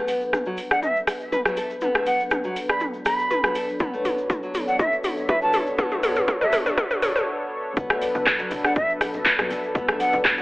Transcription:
Already playing: F#3 B3 D4 A4 B4
0.08 B3, open hi-hat, shaker
0.21 shaker
0.33 cross-stick, mid tom, shaker
0.45 F#3, shaker
0.57 open hi-hat, shaker
0.71 D4 F#5, cross-stick, shaker
0.82 E5, mid tom, shaker
0.96 shaker
1.07 cross-stick, open hi-hat, shaker
1.20 shaker
1.32 B4, mid tom, shaker
1.45 F#3, cross-stick, shaker
1.57 A4, open hi-hat, shaker
1.70 shaker
1.81 B3, mid tom, shaker
1.95 A3, cross-stick, shaker
2.06 B3 F#5, open hi-hat, shaker
2.20 shaker
2.31 cross-stick, mid tom, shaker
2.44 F#3, shaker
2.56 open hi-hat, shaker
2.69 D4 B5, cross-stick, shaker
2.80 mid tom, shaker
2.94 shaker
3.05 B5, cross-stick, open hi-hat, shaker
3.19 shaker
3.30 B4, mid tom, shaker
3.44 F#3, cross-stick, shaker
3.55 A4, open hi-hat, shaker
3.69 shaker
3.80 B3 C#5, kick, mid tom, shaker
3.93 A3, shaker
4.05 B3, open hi-hat, mid tom, shaker
4.18 shaker
4.30 kick, mid tom, shaker
4.43 F#3, shaker
4.54 open hi-hat, mid tom, shaker
4.68 D4 F#5, shaker
4.79 E5, kick, mid tom, shaker
4.92 shaker
5.04 open hi-hat, mid tom, shaker
5.17 shaker
5.29 B4 E5, kick, mid tom, shaker
5.42 F#3 A5, shaker
5.53 A4, open hi-hat, mid tom, shaker
5.67 shaker
5.78 B3, kick, mid tom, shaker
5.91 A3, mid tom, shaker
6.03 B3, open hi-hat, mid tom, shaker
6.16 mid tom, shaker
6.28 kick, mid tom, shaker
6.41 F#3 E5, mid tom, shaker
6.52 open hi-hat, mid tom, shaker
6.66 D4, mid tom, shaker
6.77 kick, mid tom, shaker
6.90 mid tom, shaker
7.02 open hi-hat, mid tom, shaker
7.16 mid tom, shaker
7.77 B1 F#3 B3 D4 A4 B4, kick, high conga, shaker
7.90 A3, cross-stick, muted conga, shaker
8.02 B3, open hi-hat, shaker
8.15 F#1, muted conga, high conga, low conga, shaker
8.26 kick, cross-stick, clap, low conga, shaker
8.39 F#3, muted conga, shaker
8.51 B1, open hi-hat, high conga, shaker
8.64 D4 F#5, cross-stick, muted conga, shaker
8.76 E5, kick, high conga, shaker
8.90 shaker
9.01 B1, cross-stick, open hi-hat, muted conga, shaker
9.13 low conga, shaker
9.25 B4, kick, clap, muted conga, shaker
9.39 B1 F#3, cross-stick, low conga, shaker
9.50 A4, open hi-hat, muted conga, high conga, shaker
9.64 shaker
9.75 B1 B3, kick, high conga, shaker
9.88 A3, cross-stick, muted conga, shaker
10.00 B3 F#5, open hi-hat, shaker
10.13 F#1, muted conga, high conga, low conga, shaker
10.24 kick, cross-stick, clap, low conga, shaker
10.38 F#3, muted conga, shaker

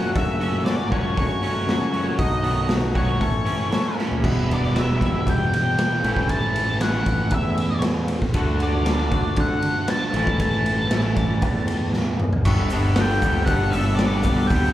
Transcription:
Already playing: F#1 F#2 C#3 F#3 A3 C#4 F#4
0.15 F#2 C#3 F#3 A3 C#4 F#4 E5, kick, open hi-hat
0.41 F#3 A3 C#4 F#4, open hi-hat
0.65 F#3 A3 C#4 F#4 D5, snare, open hi-hat
0.92 C#2 F#2 C#3 F#3 A3 C#4 F#4 C#5, kick, open hi-hat
1.17 F#1 F#3 A3 C#4 C#5, kick, open hi-hat
1.22 F#4
1.43 F#3 A3 C#4 F#4, open hi-hat
1.67 F#2 C#3 F#3 A3 C#4 F#4, snare, open hi-hat
1.92 F#3 A3 C#4 F#4, open hi-hat
2.19 B1 B2 F#3 A3 D#4 F#4 D#5, kick, open hi-hat
2.43 D#3 A3 B3 D#4 F#4, open hi-hat
2.68 F#3 A3 D#4 F#4, snare, open hi-hat
2.95 B1 B2 D#3 F#3 A3 B3 D#4 F#4 C#5, kick, open hi-hat
3.19 A1 A2 E3 A3 C#4 A4, kick, open hi-hat
3.45 E3 A3 C#4 E4 A4, open hi-hat
3.70 A2 E3 A3 C#4 A4, snare, open hi-hat
3.96 E3 A3 C#4 E4 A4, snare
4.12 floor tom
4.21 E1 E2 B2 E3 G3 B3, kick, crash
4.26 E4
4.51 D5, ride
4.63 snare
4.76 E5, snare, ride
4.99 E1 B2 E3 G3 B3 E4, kick, ride
5.03 E2
5.27 E2 G5, kick, ride
5.53 G5, ride
5.78 snare, ride
6.03 A1 A2 E3 A3 C#4, ride
6.07 E4
6.17 kick, snare
6.29 A5, kick, ride
6.56 ride
6.81 A2 E3 A3 C#4 E4 F#5, snare, ride
7.06 A1, kick, ride
7.31 E2 E5, kick, ride
7.58 ride
7.82 snare, ride
8.08 ride
8.22 A1, kick, snare
8.33 D2 D3 A3 D4, kick, ride
8.38 F#4
8.60 D5, ride
8.86 snare, ride
9.11 D2 D3 A3 D4 F#4, kick, ride
9.36 D3 F#5, kick, ride
9.62 ride
9.88 A5, snare, ride
10.14 A1 A2 E3 A3 C#4, ride
10.18 E4
10.27 kick
10.40 A5, kick, ride
10.66 ride
10.90 A2 E3 A3 C#4 E4, snare, ride
11.16 A1, kick, ride
11.42 E2, kick, ride
11.68 ride
11.93 snare
12.20 mid tom
12.31 A1, floor tom
12.45 G1 G2 D3 G3 B3 D4 G4 A4 C#6, kick, crash, shaker
12.70 G2 D3 G3 B3 D4 G4 A4, open hi-hat, shaker
12.96 G2 D3 G3 B3 D4 G4 G5, snare, open hi-hat, shaker
13.00 A4
13.22 D2 G2 D3 G3 B3 D4 G4 A4, kick, open hi-hat, shaker
13.46 G1 G2 D3 G3 B3 G4 F#5, kick, open hi-hat, shaker
13.50 D4 A4
13.70 G1 G2 D3 G3 G4 E5, open hi-hat, shaker
13.75 B3 D4 A4
13.96 G2 D3 D5, snare, open hi-hat, shaker
14.01 G3 B3 D4 G4 A4
14.23 B1 G2 D3 G3 B3 D4 G4 A4, kick, open hi-hat, shaker
14.47 D2 G2 D3 G3 G5, kick, open hi-hat, shaker
14.51 B3 D4 G4 A4

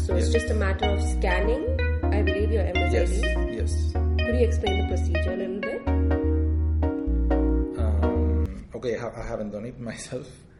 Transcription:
0.11 D#2 B3 D#4 A#4
0.35 D#5
0.47 D#2
0.83 D#2 B3 D#4 A#4 F#5
1.06 A#1
1.31 D#5
1.43 B3 D#4 A#4
1.67 D#2
1.78 D#2 B4
2.03 D#2 C#4 D#4 F4
2.27 D#5
2.39 D#2
2.75 D#2 C#4 D#4 F4 F5
2.98 A#1
3.23 D#5
3.36 C#4 D#4 F4
3.59 D#2
3.71 D#2
3.95 D#2 A#3 C#4 F#4
4.19 D#5
4.32 D#2
4.66 D#2 A#3 C#4 F#4 F#5
4.91 D#2
5.15 D#5
5.27 A#3 C#4 F#4
5.63 C#5
5.87 D#2 C#4 D#4 F#4 A#4
6.11 C#4 D#4 F#4 A#4
6.23 D#2
6.82 C#4 D#4 F#4 A#4
7.07 A#1
7.30 C#4 D#4 F#4 A#4
7.79 D#2
8.02 B3 D#4 F#4 A#4
8.15 D#2

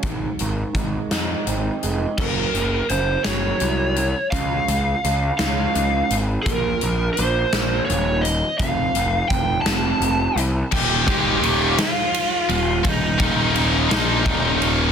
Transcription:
0.03 G#1 G#2, kick, closed hi-hat
0.39 G#1 D#3, closed hi-hat
0.74 G#1 G#3, kick, closed hi-hat
1.11 F2 D#4, snare, closed hi-hat
1.47 G#1 C4, closed hi-hat
1.83 F1 G#3, closed hi-hat
2.18 F#1 F#2 C#3 F#3 A#4, kick, crash
2.54 F#1 F#2 C#3, closed hi-hat
2.89 F#1 F#2 C#3 C5, closed hi-hat
3.24 F#1 F#2 F#3 C#5, snare, closed hi-hat
3.60 C2, closed hi-hat
3.96 F#2 C#3, closed hi-hat
4.31 C#2 C#3 G#3 C#4 F5, kick, closed hi-hat
4.68 C#2 C#3 G#3, closed hi-hat
5.04 C#2 C#3 G#3, closed hi-hat
5.38 C#2 C#3 G#3 C#4 F5, snare, closed hi-hat
5.75 C#2, closed hi-hat
6.10 G#1 C#3 G#3, closed hi-hat
6.43 A#1 A#4, kick, closed hi-hat
6.48 A#2 F3 A#3
6.81 A#1 A#2 F3, closed hi-hat
7.13 C5, closed hi-hat
7.18 A#1 A#2 F3
7.53 A#1 A#2 F3 A#3, snare, closed hi-hat
7.85 C#5
7.90 D#1, closed hi-hat
8.21 A#2 F3 D#5, closed hi-hat
8.58 F1 F2 C3 F3 F5, kick, closed hi-hat
8.95 F1 F2 C3, closed hi-hat
9.28 F1 F2 C3 G5, kick, closed hi-hat
9.62 F1 A5
9.66 F2 C3 F3, snare, closed hi-hat
10.00 F1, closed hi-hat
10.36 C2 F2 C3, closed hi-hat
10.71 D#1 D#2 A#2 D#3 G4 G5, kick, crash
11.06 G#1 G#2 D#3 G#3, kick, ride
11.42 D#1 D#2 A#2 D#3, ride
11.78 F4 F5, snare, ride
12.14 ride
12.49 D#1 D#2 A#2, ride
12.83 D#1 D#2 A#2, kick, ride
12.88 D#4 D#5
13.18 D#1 D#2 A#2 D#3, kick, ride
13.56 ride
13.89 A#1 A#2 F3 A#3, snare, ride
13.93 D#4 D#5
14.23 D#1 D#2 A#2 D#3, kick, ride
14.62 ride

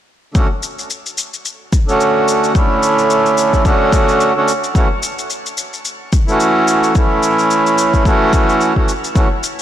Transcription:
0.34 D3 A3 C#4 F#4, kick, shaker
0.63 shaker
0.79 shaker
0.90 shaker
1.06 shaker
1.18 shaker
1.34 shaker
1.45 shaker
1.73 kick, shaker
1.87 D3 A3 C#4, shaker
1.91 F#4
2.01 shaker
2.28 shaker
2.44 shaker
2.53 D3 A3 C#4, kick, shaker
2.57 E4
2.83 shaker
2.99 shaker
3.10 shaker
3.26 shaker
3.38 shaker
3.53 kick, shaker
3.63 D3 A3 C#4, kick, shaker
3.67 F#4
3.93 kick, shaker
4.09 shaker
4.21 shaker
4.36 D3 A3 C#4 F#4
4.48 shaker
4.64 shaker
4.75 E3 A3 C#4 F#4, kick, shaker
5.03 shaker
5.19 shaker
5.30 shaker
5.46 shaker
5.58 shaker
5.73 shaker
5.85 shaker
6.13 kick, shaker
6.27 E3 A3 C#4, shaker
6.31 F#4
6.40 shaker
6.68 shaker
6.84 shaker
6.94 E3 A3 C#4, kick, shaker
6.98 E4
7.23 shaker
7.39 shaker
7.51 shaker
7.67 shaker
7.78 shaker
7.94 kick, shaker
8.03 E3 A3 C#4, kick, shaker
8.08 F#4
8.33 kick, shaker
8.49 shaker
8.61 shaker
8.76 E3 A3 C#4 F#4, kick
8.88 shaker
9.04 shaker
9.14 E3 A3 C#4 F#4, kick, shaker
9.43 shaker

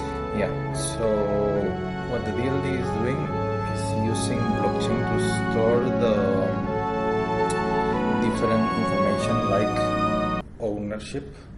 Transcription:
Already playing: C#2 C#3 E3 A3 B3 C#4 E4 F#4 A4 C#5 E5 A5
0.11 E5
0.32 E4 A5
0.73 E3 A3 E4 G#4 C#5 E5
0.96 A4
1.17 E4
1.37 C#4
1.56 F#1 F#2 F#3 A3 C#4 F#4 A4 F#5
1.78 C#4
1.98 F#4
2.20 C#5
2.40 A4
2.82 G#3 G#4 G#5 C#6
3.04 F#5
3.23 G#1 G#2 A3 C#4 G#4 A4 C#5 A5
3.46 F#4
3.67 C#4
3.87 C#3
4.06 A1 A2 G#3 C#4 F#4 G#4 G#5
4.29 C#4
4.48 B3 F#4
4.70 C#5
4.89 F#3 A3 F#4 F#5
5.32 C#4
5.74 C#3 C#4 C#5
5.96 F#4
6.20 C#4
6.43 A3
6.64 A1 A2 F#3 A3 C#4 F#4 A4 A5
6.88 C#4
7.10 E4 F#4
7.51 E4 C#5
7.91 B3 D#4 B4 A5 B5
8.33 F#3 C#4 E4 F#4 C#5 C#6
8.57 A4
8.77 A3
9.00 C#4
9.20 A1 A2 F#3 B3 D#4 F#4 D#5 D#6
9.43 B3
9.64 C#4 F#4
9.85 B4
10.06 D#4 F#4

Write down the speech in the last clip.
Yeah. So what the DLD is doing is using blockchain to store the um, different information like ownership